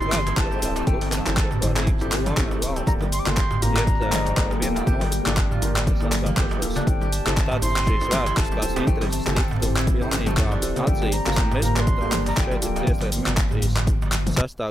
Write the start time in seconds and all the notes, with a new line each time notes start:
Already playing: E3 A3 C4 D4 G4 A4 C6
0.00 G1 C4 E4 G4 A4, darbuka tek, cabasa
0.12 clap, open hi-hat, mid tom, darbuka ka, cabasa
0.26 E4, closed hi-hat, darbuka tek, cabasa
0.37 G1 C4 E4 G4 A4 A5, kick, clap, closed hi-hat, cabasa
0.51 G4, darbuka ka, darbuka tek, cabasa
0.62 D1 C4 E4 G4 A4, open hi-hat, cabasa
0.76 A3, closed hi-hat, darbuka ka, darbuka tek, cabasa
0.87 G1 A3 C4 E4 G4 A4 G5, kick, closed hi-hat, cabasa
1.01 open hi-hat, darbuka tek, cabasa
1.12 A5, clap, open hi-hat, cabasa
1.26 G1 C4 E4 G4 A4, clap, closed hi-hat, darbuka tek, cabasa
1.37 A4, kick, clap, closed hi-hat, cabasa
1.51 darbuka tek, darbuka dum, cabasa
1.62 G1 C4 E4 G4 C5, open hi-hat, mid tom, darbuka dum, cabasa
1.76 E4, clap, closed hi-hat, darbuka ka, darbuka tek, cabasa
1.87 kick, closed hi-hat, cabasa
2.01 G1 C4 E4 G4 A4, closed hi-hat, darbuka ka, darbuka tek, cabasa
2.12 clap, open hi-hat, cabasa
2.26 A3, closed hi-hat, mid tom, darbuka tek, cabasa
2.37 G1 A3 C4 E4 G4 A4, kick, clap, closed hi-hat, cabasa
2.51 darbuka tek, cabasa
2.62 D1, open hi-hat, cabasa
2.76 C4, closed hi-hat, darbuka tek, cabasa
2.87 G1 F3 G3 A#3 F4 G4 A4 A#5, kick, closed hi-hat, high conga, cabasa
3.01 darbuka tek, high conga, cabasa
3.12 C6, open hi-hat, cabasa
3.19 D6
3.26 G1 A#3 F4 G4 A4 C6, clap, closed hi-hat, darbuka tek, low conga, cabasa
3.37 G4, kick, clap, closed hi-hat, cabasa
3.51 darbuka tek, darbuka dum, cabasa
3.62 G1 A#3 F4 G4 A#4 A#5, open hi-hat, darbuka dum, cabasa
3.75 D4, clap, closed hi-hat, darbuka ka, darbuka tek, cabasa
3.87 kick, closed hi-hat, cabasa
4.01 G1 A#3 F4 G4 A4, darbuka tek, cabasa
4.12 clap, open hi-hat, mid tom, darbuka ka, high conga, cabasa
4.26 G3, closed hi-hat, darbuka tek, cabasa
4.37 G1 G3 A#3 F4 G4 A4, kick, clap, closed hi-hat, cabasa
4.50 darbuka ka, high conga, darbuka tek, cabasa
4.62 D1 A#3 F4 G4 A4 G5, open hi-hat, cabasa
4.76 A#3, closed hi-hat, darbuka ka, darbuka tek, cabasa
4.86 G1 A#3 F4 G4 A4, kick, closed hi-hat, high conga, cabasa
5.00 open hi-hat, high conga, darbuka tek, cabasa
5.12 open hi-hat, cabasa
5.26 G1 A#3 D4 F4 G4 A4, clap, closed hi-hat, darbuka tek, low conga, cabasa
5.37 kick, clap, closed hi-hat, cabasa
5.51 F4, darbuka tek, darbuka dum, cabasa
5.62 G1 A#3 F4 G4 A#4, open hi-hat, darbuka dum, cabasa
5.76 G3, clap, closed hi-hat, darbuka tek, cabasa
5.87 G3, kick, closed hi-hat, cabasa
6.00 G1 A#3 F4 G4 A4, darbuka tek, cabasa
6.12 clap, open hi-hat, high conga, cabasa
6.25 A#3, closed hi-hat, mid tom, darbuka tek, high conga, low conga, cabasa
6.36 G1 A#3 F4 G4 A4, kick, clap, closed hi-hat, low conga, cabasa
6.51 darbuka tek, high conga, cabasa
6.62 D1 A#3 F4 G4 A4, open hi-hat, cabasa
6.76 D4, closed hi-hat, darbuka tek, low conga, cabasa
6.86 G1 E3 C4 E4 G4 A4 C5 G5, kick, closed hi-hat, high conga, cabasa
7.01 G4, high conga, darbuka tek, cabasa
7.12 A5, open hi-hat, cabasa
7.26 G1 A3 C4 E4 G4 A4, clap, closed hi-hat, darbuka tek, low conga, cabasa
7.37 A3, kick, clap, closed hi-hat, cabasa
7.52 darbuka tek, darbuka dum, cabasa
7.62 G1 C4 E4 G4 C5 C6, open hi-hat, darbuka dum, cabasa
7.76 C4, clap, closed hi-hat, darbuka ka, darbuka tek, cabasa
7.87 A4, kick, closed hi-hat, cabasa
8.01 G1 C4 E4 G4 A4, darbuka tek, cabasa
8.11 clap, open hi-hat, mid tom, darbuka ka, high conga, cabasa
8.26 E4, closed hi-hat, darbuka tek, cabasa
8.37 G1 C4 E4 G4 A4 A5, kick, clap, closed hi-hat, cabasa
8.51 G4, darbuka ka, high conga, darbuka tek, cabasa
8.62 D1 C4 E4 G4 A4, open hi-hat, cabasa
8.76 A3, closed hi-hat, darbuka ka, darbuka tek, cabasa
8.87 G1 A3 C4 E4 G4 A4 G5, kick, closed hi-hat, high conga, cabasa
9.01 open hi-hat, darbuka tek, high conga, cabasa
9.12 A5, open hi-hat, cabasa
9.26 G1 C4 E4 G4 A4, clap, closed hi-hat, darbuka tek, low conga, cabasa
9.37 A4, kick, clap, closed hi-hat, cabasa
9.51 darbuka tek, darbuka dum, cabasa
9.62 G1 C4 E4 G4 C5, open hi-hat, darbuka dum, cabasa
9.76 E4, clap, closed hi-hat, darbuka ka, darbuka tek, cabasa
9.87 kick, closed hi-hat, cabasa
10.01 G1 C4 E4 G4 A4, darbuka tek, cabasa
10.12 clap, open hi-hat, high conga, cabasa
10.26 A3, closed hi-hat, mid tom, high conga, darbuka tek, low conga, cabasa
10.37 G2 C4 E4 G4 A4, kick, clap, closed hi-hat, low conga, cabasa
10.51 D4, high conga, darbuka tek, cabasa
10.62 D1 C4 E4 G4 A4, open hi-hat, cabasa
10.76 closed hi-hat, darbuka tek, low conga, cabasa
10.86 G1 F3 G3 A#3 F4 G4 A4 G5, kick, closed hi-hat, high conga, cabasa
11.02 high conga, darbuka tek, cabasa
11.12 A#5, open hi-hat, cabasa
11.26 G1 A#3 F4 G4 A4, clap, closed hi-hat, darbuka tek, low conga, cabasa
11.37 G4, kick, clap, closed hi-hat, cabasa
11.51 darbuka tek, darbuka dum, cabasa
11.61 G1 A#3 F4 G4 A#4 A#5, open hi-hat, darbuka dum, cabasa
11.76 D4 C6, clap, closed hi-hat, darbuka ka, darbuka tek, cabasa
11.87 kick, closed hi-hat, cabasa
12.01 G1 A#3 F4 G4 A4, darbuka tek, cabasa
12.11 clap, open hi-hat, mid tom, darbuka ka, high conga, cabasa
12.26 G3 A#5, closed hi-hat, darbuka tek, cabasa
12.37 G1 G3 A#3 F4 G4 A4 G5, kick, clap, closed hi-hat, cabasa
12.51 darbuka ka, high conga, darbuka tek, cabasa
12.62 D1 A#3 F4 G4 A4 G5, open hi-hat, cabasa
12.76 A#3, closed hi-hat, darbuka ka, darbuka tek, cabasa
12.87 G1, kick, closed hi-hat, high conga, cabasa
13.01 open hi-hat, darbuka tek, high conga, cabasa
13.12 open hi-hat, cabasa
13.26 G1, clap, closed hi-hat, darbuka tek, low conga, cabasa
13.37 kick, clap, closed hi-hat, cabasa
13.51 darbuka tek, darbuka dum, cabasa
13.62 G1, open hi-hat, darbuka dum, cabasa
13.76 clap, closed hi-hat, darbuka tek, cabasa
13.87 kick, closed hi-hat, cabasa
14.02 G1, darbuka tek, cabasa
14.12 clap, open hi-hat, high conga, cabasa
14.26 closed hi-hat, mid tom, darbuka tek, high conga, low conga, cabasa
14.37 G1, kick, clap, closed hi-hat, low conga, cabasa